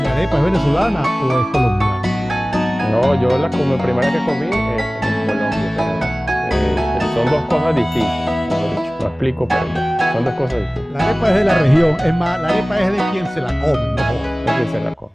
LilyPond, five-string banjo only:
\new Staff \with { instrumentName = "Five-string banjo" } { \time 3/4 \key e \major \tempo 4 = 121 a8 e'8 cis'8 a8 a'8 e'8 | fis'8 a'8 fis'8 a'8 dis'8 b8 | ais8 fis'8 cis'8 ais8 cis'8 fis'8 | a8 cis'8 e'8 cis'8 a8 e'8 |
a8 fis'8 dis'8 a8 dis'8 a'8 | b8 e'8 e'8 b8 e'8 e'8 | r4 <b e'>8 r8 <b e'>8 r8 | r4 <b e'>8 r8 <b e'>8 r8 |
r4 <b dis' fis'>8 r8 <b dis' fis'>8 r8 | r4 <cis' e'>8 r8 <cis' e'>8 r8 | }